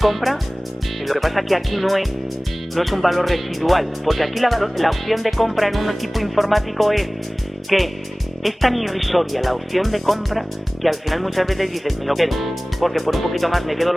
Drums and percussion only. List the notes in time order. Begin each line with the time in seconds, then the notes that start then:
0.00 kick, closed hi-hat, cabasa
0.25 closed hi-hat, cabasa
0.40 kick, cross-stick, closed hi-hat, cabasa
0.65 closed hi-hat, cabasa
0.81 kick, closed hi-hat, cabasa
1.07 closed hi-hat, cabasa
1.23 kick, cross-stick, closed hi-hat, cabasa
1.49 closed hi-hat, cabasa
1.64 kick, closed hi-hat, cabasa
1.89 closed hi-hat, cabasa
2.05 kick, closed hi-hat, cabasa
2.30 closed hi-hat, cabasa
2.45 kick, closed hi-hat, cabasa
2.71 closed hi-hat, cabasa
2.87 kick, cross-stick, closed hi-hat, cabasa
3.12 closed hi-hat, cabasa
3.27 kick, closed hi-hat, cabasa
3.54 closed hi-hat, cabasa
3.69 kick, cross-stick, closed hi-hat, cabasa
3.95 closed hi-hat, cabasa
4.11 kick, closed hi-hat, cabasa
4.36 closed hi-hat, cabasa
4.51 kick, cross-stick, closed hi-hat, cabasa
4.77 closed hi-hat, cabasa
4.92 kick, closed hi-hat, cabasa
5.17 closed hi-hat, cabasa
5.33 kick, closed hi-hat, cabasa
5.58 closed hi-hat, cabasa
5.73 kick, open hi-hat, cabasa
5.99 closed hi-hat, cabasa
6.15 kick, cross-stick, closed hi-hat, cabasa
6.40 closed hi-hat, cabasa
6.55 kick, closed hi-hat, cabasa
6.81 closed hi-hat, cabasa
6.97 kick, cross-stick, closed hi-hat, cabasa
7.23 closed hi-hat, cabasa
7.39 kick, closed hi-hat, cabasa
7.64 closed hi-hat, cabasa
7.79 kick, cross-stick, closed hi-hat, cabasa
8.04 closed hi-hat, cabasa
8.20 kick, closed hi-hat, cabasa
8.45 closed hi-hat, cabasa
8.61 kick, closed hi-hat, cabasa
8.87 closed hi-hat, cabasa
9.03 kick, closed hi-hat, cabasa
9.29 closed hi-hat, cabasa
9.44 kick, cross-stick, closed hi-hat, cabasa
9.69 closed hi-hat, cabasa
9.84 kick, open hi-hat, cabasa
10.09 closed hi-hat, cabasa
10.26 kick, closed hi-hat, cabasa
10.51 closed hi-hat, cabasa
10.67 kick, closed hi-hat, cabasa
10.93 closed hi-hat, cabasa
11.07 kick, cross-stick, closed hi-hat, cabasa
11.32 closed hi-hat, cabasa
11.48 kick, open hi-hat, cabasa
11.74 closed hi-hat, cabasa
11.90 kick, closed hi-hat, cabasa
12.16 closed hi-hat, cabasa
12.31 kick, closed hi-hat, cabasa
12.57 closed hi-hat, cabasa
12.72 kick, cross-stick, closed hi-hat, cabasa
12.98 closed hi-hat, cabasa
13.13 kick, closed hi-hat, cabasa
13.38 closed hi-hat, cabasa
13.54 kick, cross-stick, closed hi-hat, cabasa
13.80 closed hi-hat, cabasa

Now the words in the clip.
compra, lo que pasa es que aquí no es, no es un valor residual, porque aquí la, la opción de compra en un equipo informático es que es tan irrisoria la opción de compra que al final muchas veces dicen, me lo quedo, porque por un poquito más me quedo el